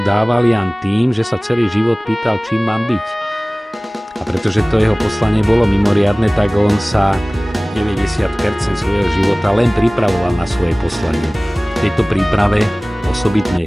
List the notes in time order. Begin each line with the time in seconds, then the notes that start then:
Already playing: D#4 B4 A#5
0.35 A#3 F#4
0.99 A#3 F#4
1.20 A#3 F#4
1.42 G#4
1.52 B3 G#4
1.63 D#4 A#4
2.05 A#3 F#4 A#4
2.47 C#5
2.68 G#3 F4
2.89 B3 G#4 D#5
3.21 C#4 A#4
3.31 D#4 B4
3.74 B3 G#4, snare
3.84 snare
3.95 snare
4.16 snare
4.27 snare
4.37 B3 G#4, snare
4.47 snare
4.57 D#2 D#3 F#3 A#3 D#4 F4 F#4 A#4, kick, open hi-hat
4.79 F#3 A#3 D#4 F4 F#4 G#4 A#4, kick, open hi-hat
4.90 B3 G#4
4.99 D#2 D#3 F#3 A#3 D#4 F4 F#4 A#4, snare, open hi-hat
5.21 D#3 F#3 A#3 D#4 F4 F#4 A#4, kick, open hi-hat
5.36 B4
5.41 D#2 D#3 F#3 A#3 D#4 F4 F#4 A#4, kick, open hi-hat
5.46 F4
5.61 D#2 D#4 F4 F#4 A#4, kick, open hi-hat
5.65 F#3 A#3
5.83 F#2 D#3 F#3 A#3 D#4 F4 F#4 G#4 A#4, snare, open hi-hat
5.87 F4
6.05 C#2 A#3 D#4 F4 F#4 A#4, open hi-hat
6.10 F#3
6.27 D#2 D#3 F#3 B3 D#4 F#4 G#4 B4, kick, open hi-hat
6.48 B3 D#4 F#4 G#4 B4, open hi-hat
6.60 B3 G#4
6.69 D#2 D#3 F#3 B3 D#4 F#4 G#4 A#4 B4, snare, open hi-hat
6.91 D#3 B3 D#4 F#4 G#4 B4, kick, open hi-hat
7.12 D#2 F#3 B3 D#4 F#4 G#4 B4, kick, open hi-hat
7.33 D#2 B3 D#4 F#4 G#4 A#4, kick, open hi-hat
7.54 F#2 D#3 F#3 B3 D#4 F#4 G#4 A#4 G#5, snare, open hi-hat
7.65 F#5
7.75 C#2 A#3 B3 D#4 F#4 G#4 B4, open hi-hat
7.96 D#2 D#3 F#3 A#3 D#4 F4 F#4 A#4, kick, open hi-hat
8.17 F#3 A#3 D#4 F4 F#4 G#4 A#4, kick, open hi-hat
8.29 B3 G#4
8.39 D#2 D#3 F#3 A#3 D#4 F4 F#4 A#4, snare, open hi-hat
8.60 D#3 F#3 A#3 D#4 F4 F#4 C#5, kick, open hi-hat
8.81 D#2 D#3 F#3 A#3 D#4 F4 F#4 A#4, kick, open hi-hat
9.02 D#2 F#3 A#3 D#4 F4 F#4 A#4, kick, open hi-hat
9.23 F#2 D#3 F#3 A#3 D#4 F4 F#4 A#4, snare, open hi-hat
9.44 A#1 G#3 D4 F4 G#4 A#4, open hi-hat
9.65 A#2 F3 G#3 D4 F4, kick, open hi-hat
9.86 G#3 D4 F4 G#4 A#4, open hi-hat
9.97 A#3 F#4
10.07 A#1 A#2 F3 G#3 D4 F4 G#4 A#4, snare, open hi-hat
10.28 A#2 G#3 D4 F4 G#4 A#4, kick, open hi-hat
10.49 A#1 F3 G#3 D4 F4 G#4 A#4, kick, open hi-hat
10.70 A#1 D4 F4 G#4 A#4, kick, snare, open hi-hat
10.74 G#3
10.92 A#1 A#2 F3 G#3 D4 F4 G#4 A#4, snare, open hi-hat
11.03 snare
11.11 D2 G#3 D4 F4 G#4 A#4, snare, open hi-hat
11.15 G#3 D4
11.24 snare
11.34 D#2 D#3 F#3 A#3 D#4 F4 F#4 A#4, kick, crash
11.55 F#3 A#3 D#4 F4 F#4 G#4 C#5, kick, open hi-hat
11.66 B3 G#4
11.75 D#2 D#3 F#3 A#3 D#4 F4 F#4 A#4, snare, open hi-hat
11.97 D#3 A#3 D#4 F4 F#4 A#4, kick, open hi-hat
12.17 D#2 D#3 F#3 A#3 D#4 F4 F#4 A#4 D#5, kick, open hi-hat
12.22 F4
12.38 D#2 A#3 D#4 F4 F#4 A#4 D#5, kick, open hi-hat
12.43 F#3
12.60 F#2 D#3 F#3 A#3 D#4 F4 F#4 A#4 C#5, snare, open hi-hat
12.80 A#1 F#3 A#3 D#4 F4 F#4 A#4 B4, open hi-hat
13.02 B1 B2 D#3 F#3 B3 D#4 F#4 A#4, kick, open hi-hat
13.23 F#3 B3 D#4 F#4 G#4 A#4, open hi-hat
13.36 B3 G#4
13.44 B1 B2 D#3 F#3 B3 D#4 F#4 A#4, snare, open hi-hat